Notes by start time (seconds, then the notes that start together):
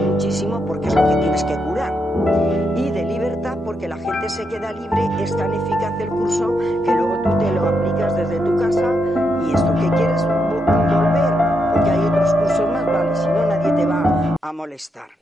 Already playing: G1 G3 D4 A4 B4
0.84 D2 F#3
0.90 E4 A4
0.95 D5 F#5
2.14 E2 G3
2.19 E4 G4
2.26 D5 E5
4.05 G5 E6
4.11 G6 D7
4.92 G1 A5
5.31 A#4
5.72 A5
6.11 F4
6.48 A#4
6.88 A#3 A5
7.25 G1 E5
7.63 C5
8.02 E5
8.39 F4
8.77 C5
9.15 C4 E5
9.54 A1 E5
9.92 C5
10.30 E5
10.67 A1 F5
11.03 D#5
11.39 F5
11.75 A1 E5
12.13 D5
12.49 E5
12.87 C5
13.25 D5
13.64 D4 E5
14.04 A1 F#5